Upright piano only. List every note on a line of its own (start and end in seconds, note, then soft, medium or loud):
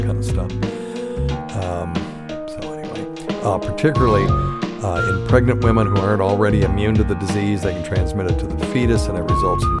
0.00 1.29 B2 medium
0.27 1.28 F#3 medium
0.62 1.29 A#3 medium
0.93 1.28 B3 medium
1.31 1.93 D#2 medium
1.95 2.29 D#2 medium
2.29 3.60 D#4 medium
2.63 3.96 D#3 medium
2.94 3.95 E3 medium
3.27 3.95 G#3 medium
3.61 3.95 D#4 medium
3.95 4.60 A#2 medium
4.62 5.29 A#2 medium
4.97 5.30 A#3 medium
5.29 6.63 B2 medium
5.60 6.61 F#3 medium
5.95 6.62 A#3 medium
6.27 6.61 B3 medium
6.64 7.27 D#2 loud
7.28 7.62 D#2 medium
7.63 8.93 D#4 medium
7.97 9.30 D#3 medium
8.28 9.28 E3 medium
8.61 9.28 G#3 medium
8.95 9.29 D#4 medium
9.29 9.79 A#2 medium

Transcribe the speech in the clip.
kind of stuff. Um, so anyway, uh, particularly uh, in pregnant women who aren't already immune to the disease, they can transmit it to the fetus, and it results in